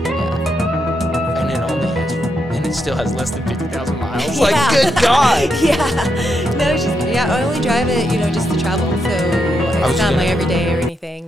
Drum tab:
HH |x--xx--xx--xx--x|x--xx--xx--xx--x|x--xx--xx--xx--x|x--xx--xx--xx--x|
T1 |-o--o--o--o--o--|o--o--o--o--o--o|o--o--o--o--o--o|--o--o--o--o--o-|

HH |x--xx--xx--xx--x|
T1 |-o--o--o--o--o--|